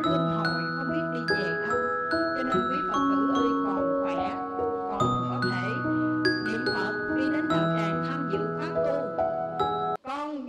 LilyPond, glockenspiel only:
\new Staff \with { instrumentName = "Glockenspiel" } { \time 3/4 \key e \major \tempo 4 = 72 e'''8 fis'''4 gis'''8 e'''8 fis'''8 | e'''8 cis'''8 cis'''4 r4 | dis'''8 fis'''4 gis'''16 fis'''16 fis'''4 | e'''2 r8 e'''8 | }